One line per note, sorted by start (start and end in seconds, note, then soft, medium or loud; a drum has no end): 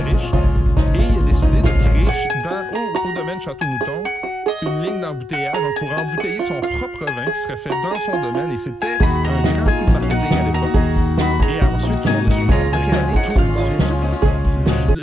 0.00 0.12 C#2 medium
0.00 0.12 C#3 medium
0.00 0.10 F3 medium
0.00 0.11 G#3 medium
0.00 0.12 C#4 medium
0.00 0.13 F4 loud
0.00 0.32 F4 medium
0.00 floor tom medium
0.11 0.23 F3 medium
0.11 0.23 G#3 medium
0.11 0.23 C#4 medium
0.11 0.21 F4 medium
0.11 kick medium
0.11 mid tom medium
0.11 shaker medium
0.22 0.33 G#3 soft
0.22 0.34 C#4 medium
0.22 0.34 F4 medium
0.22 shaker soft
0.33 0.99 C#2 loud
0.33 0.45 C#3 medium
0.33 0.45 F3 medium
0.33 0.45 G#3 medium
0.33 0.45 C#4 medium
0.33 0.76 F4 medium
0.33 0.43 F4 loud
0.33 kick medium
0.33 floor tom medium
0.33 shaker medium
0.44 0.76 G#3 medium
0.44 0.77 C#4 medium
0.44 0.77 F4 medium
0.44 kick loud
0.54 kick medium
0.54 mid tom medium
0.54 shaker medium
0.66 kick medium
0.66 shaker soft
0.77 0.99 C#3 medium
0.77 0.97 F3 medium
0.77 0.99 G#3 medium
0.77 1.00 C#4 medium
0.77 0.98 D#4 medium
0.77 1.00 F4 medium
0.77 kick loud
0.77 snare medium
0.77 floor tom medium
0.77 shaker medium
0.88 kick loud
0.98 1.10 F3 medium
0.98 1.10 G#3 medium
0.98 1.10 C#4 medium
0.98 1.41 F4 medium
0.98 1.08 F4 medium
0.98 kick loud
0.98 shaker medium
1.09 1.32 G#3 soft
1.09 1.31 C#4 medium
1.09 1.30 F4 medium
1.09 kick loud
1.09 floor tom medium
1.20 1.86 C#2 loud
1.20 kick loud
1.20 shaker medium
1.31 1.42 G#3 medium
1.31 1.43 C#4 medium
1.31 1.42 F4 medium
1.31 kick loud
1.31 floor tom medium
1.41 1.63 F3 medium
1.41 1.64 G#3 medium
1.41 1.64 C#4 medium
1.41 1.63 D#4 medium
1.41 1.65 F4 medium
1.41 kick loud
1.41 shaker loud
1.53 kick loud
1.63 1.86 C#3 medium
1.63 1.84 F3 medium
1.63 1.85 G#3 medium
1.63 1.86 C#4 medium
1.63 2.06 F4 medium
1.63 1.87 F4 loud
1.63 2.08 F5 medium
1.63 kick loud
1.63 snare medium
1.63 mid tom medium
1.63 shaker medium
1.75 kick loud
1.75 floor tom medium
1.81 kick loud
1.85 1.96 F3 medium
1.85 1.97 G#3 medium
1.85 1.97 C#4 medium
1.85 1.96 F4 medium
1.85 kick loud
1.85 mid tom medium
1.85 shaker loud
1.92 kick loud
1.97 2.09 G#3 medium
1.97 2.08 C#4 medium
1.97 2.08 F4 medium
1.97 kick loud
2.03 kick loud
2.07 2.50 G#4 medium
2.07 2.30 F#5 loud
2.30 2.74 G#5 loud
2.51 2.72 F#4 medium
2.73 2.94 G#4 medium
2.73 2.95 A#5 loud
2.95 3.15 F#4 medium
2.95 3.61 A#5 loud
3.16 3.58 F#4 medium
3.61 4.05 G#5 loud
3.81 4.23 G#4 loud
4.05 4.48 F#5 loud
4.23 4.45 F#4 medium
4.46 4.65 G#4 medium
4.46 5.08 D#5 medium
4.66 4.86 F#4 loud
4.87 5.30 F#4 medium
5.33 5.54 F#5 loud
5.53 5.96 G#4 loud
5.53 5.76 A#5 loud
5.76 5.97 G#5 loud
5.97 6.17 F#4 medium
5.97 6.20 G#5 loud
6.17 6.39 G#4 medium
6.17 6.60 F#5 loud
6.39 6.61 F4 loud
6.62 7.05 F4 medium
6.62 7.03 F5 loud
7.07 7.72 G#5 loud
7.27 7.69 G#4 loud
7.70 7.90 F#4 medium
7.70 7.94 A#5 loud
7.91 8.13 G#4 medium
7.95 8.77 G#5 loud
8.13 8.33 F4 medium
8.35 8.78 F4 medium
8.81 9.00 F4 medium
8.81 9.02 G#5 loud
9.00 9.66 D#2 medium
9.00 9.42 D#3 medium
9.00 9.44 A#3 medium
9.00 9.44 D#4 medium
9.00 9.22 F#4 loud
9.00 9.44 F#4 medium
9.00 9.43 G#4 medium
9.00 9.22 B5 loud
9.00 kick loud
9.00 open hi-hat medium
9.00 shaker loud
9.22 9.64 F#4 loud
9.22 9.64 A#5 loud
9.22 open hi-hat soft
9.22 shaker medium
9.44 9.64 D#3 medium
9.44 9.65 A#3 medium
9.44 9.66 D#4 medium
9.44 9.66 F#4 medium
9.44 9.67 F#4 medium
9.44 snare loud
9.44 open hi-hat medium
9.44 shaker loud
9.66 9.99 D#3 medium
9.66 9.99 A#3 medium
9.66 9.99 D#4 medium
9.66 10.01 F4 loud
9.66 9.87 G#4 medium
9.66 10.02 G#5 loud
9.66 kick medium
9.66 open hi-hat medium
9.66 shaker medium
9.87 10.21 A#1 loud
9.87 10.08 F#4 medium
9.87 kick loud
9.87 open hi-hat medium
9.87 shaker loud
9.98 10.09 A#3 medium
9.98 10.10 D#4 medium
9.98 10.09 F#4 medium
10.02 10.09 C#4 medium
10.02 10.10 F5 medium
10.09 10.29 D#3 medium
10.09 10.30 A#3 medium
10.09 10.31 D#4 medium
10.09 10.51 D#4 medium
10.09 10.52 F#4 medium
10.09 10.31 F#4 medium
10.09 10.54 F#5 loud
10.09 open hi-hat medium
10.09 shaker medium
10.20 snare soft
10.30 10.65 D#2 medium
10.30 10.42 D#3 medium
10.30 10.42 A#3 medium
10.30 10.42 D#4 medium
10.30 10.41 F#4 medium
10.30 snare loud
10.30 open hi-hat medium
10.30 shaker medium
10.42 10.53 A#3 soft
10.42 10.54 D#4 medium
10.42 10.53 F#4 medium
10.42 shaker soft
10.52 10.64 D#3 medium
10.52 10.65 A#3 medium
10.52 10.64 D#4 medium
10.52 11.15 F#4 loud
10.52 10.62 F#4 medium
10.52 11.15 A#5 loud
10.52 open hi-hat medium
10.52 shaker medium
10.63 10.74 A#3 soft
10.63 10.74 D#4 medium
10.63 10.75 F#4 medium
10.63 snare soft
10.63 shaker soft
10.74 11.40 D#2 loud
10.74 11.18 D#3 medium
10.74 11.18 A#3 medium
10.74 11.19 D#4 loud
10.74 11.19 F#4 medium
10.74 11.17 G#4 loud
10.74 kick loud
10.74 open hi-hat medium
10.74 shaker loud
10.96 kick medium
10.96 open hi-hat medium
10.96 shaker medium
11.17 11.30 D#3 medium
11.17 11.30 A#3 medium
11.17 11.30 D#4 medium
11.17 11.39 F#4 medium
11.17 11.29 F#4 loud
11.17 11.40 B5 loud
11.17 snare loud
11.17 open hi-hat medium
11.17 shaker loud
11.30 11.40 A#3 soft
11.30 11.41 D#4 soft
11.30 11.41 F#4 medium
11.39 11.73 D#3 medium
11.39 11.73 A#3 medium
11.39 11.74 D#4 medium
11.39 12.03 F#4 loud
11.39 11.72 F#4 medium
11.39 11.61 G#4 medium
11.39 12.07 A#5 loud
11.39 kick medium
11.39 open hi-hat medium
11.39 shaker medium
11.62 11.95 A#1 loud
11.62 11.82 F#4 medium
11.62 kick loud
11.62 open hi-hat medium
11.62 shaker medium
11.73 11.84 A#3 soft
11.73 11.85 D#4 medium
11.73 11.84 F#4 medium
11.83 12.05 D#3 medium
11.83 12.06 A#3 medium
11.83 12.07 D#4 medium
11.83 12.26 F#4 medium
11.83 open hi-hat medium
11.83 shaker medium
11.87 12.07 F#4 medium
11.94 snare soft
12.05 12.51 G#2 loud
12.05 12.17 D#3 loud
12.05 12.17 A#3 loud
12.05 12.27 D#4 medium
12.05 12.18 D#4 loud
12.05 12.16 F#4 loud
12.05 12.27 G#5 loud
12.05 snare loud
12.05 open hi-hat medium
12.05 shaker medium
12.16 12.27 A#3 soft
12.16 12.28 D#4 medium
12.16 12.28 F#4 medium
12.16 snare soft
12.16 shaker soft
12.27 12.38 D#3 medium
12.27 12.39 A#3 medium
12.27 12.49 D#4 medium
12.27 12.39 D#4 medium
12.27 12.37 F#4 medium
12.27 12.51 F#5 loud
12.27 kick medium
12.27 open hi-hat medium
12.27 shaker medium
12.38 12.50 A#3 medium
12.38 12.50 D#4 medium
12.38 12.49 F#4 medium
12.38 snare soft
12.38 shaker soft
12.49 13.15 C#2 loud
12.49 12.60 C#3 medium
12.49 12.60 F3 medium
12.49 12.60 G#3 medium
12.49 12.60 C#4 loud
12.49 12.70 F4 loud
12.49 12.58 F4 medium
12.49 12.92 G#4 loud
12.49 12.73 A#5 loud
12.49 kick loud
12.49 open hi-hat medium
12.49 shaker medium
12.60 12.93 G#3 soft
12.60 12.93 C#4 medium
12.60 12.92 F4 medium
12.70 13.12 F4 medium
12.70 13.16 G#5 loud
12.70 open hi-hat medium
12.70 shaker medium
12.92 13.04 C#3 medium
12.92 13.04 F3 medium
12.92 13.04 G#3 loud
12.92 13.03 C#4 medium
12.92 13.02 F4 medium
12.92 13.13 F#4 medium
12.92 snare loud
12.92 open hi-hat medium
12.92 shaker loud
13.03 13.15 G#3 soft
13.03 13.15 C#4 soft
13.03 13.14 F4 medium
13.13 13.47 F3 medium
13.13 13.48 G#3 medium
13.13 13.47 C#4 medium
13.13 13.27 D#4 medium
13.13 13.35 G#4 medium
13.13 13.29 F#5 medium
13.13 kick medium
13.13 open hi-hat medium
13.13 shaker medium
13.18 13.46 F4 medium
13.28 13.35 D#4 medium
13.28 13.37 F#5 medium
13.35 13.69 G#1 loud
13.35 14.95 C#4 medium
13.35 13.57 F4 loud
13.35 14.95 F5 medium
13.35 kick loud
13.35 open hi-hat medium
13.35 shaker medium
13.47 13.58 G#3 soft
13.47 13.59 C#4 medium
13.47 13.58 F4 medium
13.57 13.79 F3 medium
13.57 13.79 G#3 medium
13.57 13.80 C#4 medium
13.57 14.00 F4 medium
13.57 13.80 F4 medium
13.57 open hi-hat medium
13.57 shaker medium
13.69 snare soft
13.79 14.12 C#2 loud
13.79 13.90 C#3 medium
13.79 13.91 F3 loud
13.79 13.91 G#3 loud
13.79 13.90 C#4 loud
13.79 13.89 F4 loud
13.79 snare loud
13.79 open hi-hat medium
13.79 shaker medium
13.90 14.01 G#3 medium
13.90 14.02 C#4 medium
13.90 14.01 F4 medium
13.90 shaker soft
14.01 14.12 F3 medium
14.01 14.12 G#3 medium
14.01 14.13 C#4 medium
14.01 14.11 F4 medium
14.01 open hi-hat medium
14.01 shaker medium
14.12 14.24 G#3 medium
14.12 14.24 C#4 medium
14.12 14.23 F4 medium
14.12 snare soft
14.12 shaker soft
14.22 14.88 C#2 loud
14.22 14.34 C#3 medium
14.22 14.35 F3 loud
14.22 14.35 G#3 loud
14.22 14.35 C#4 medium
14.22 14.65 G#4 medium
14.22 kick loud
14.22 open hi-hat medium
14.22 shaker loud
14.26 14.33 F4 loud
14.34 14.67 G#3 soft
14.34 14.67 C#4 medium
14.34 14.67 F4 medium
14.34 shaker soft
14.45 kick medium
14.45 open hi-hat medium
14.45 shaker medium
14.57 shaker soft
14.66 14.88 C#3 loud
14.66 14.87 F3 medium
14.66 14.88 G#3 loud
14.66 14.89 C#4 loud
14.66 14.89 F4 loud
14.66 14.87 F#4 medium
14.66 snare loud
14.66 open hi-hat medium
14.66 shaker loud
14.79 shaker soft
14.88 14.95 F3 medium
14.88 14.95 G#3 medium
14.88 14.95 C#4 medium
14.88 14.95 F4 medium
14.88 14.95 G#4 medium
14.88 kick medium
14.88 open hi-hat medium
14.88 shaker medium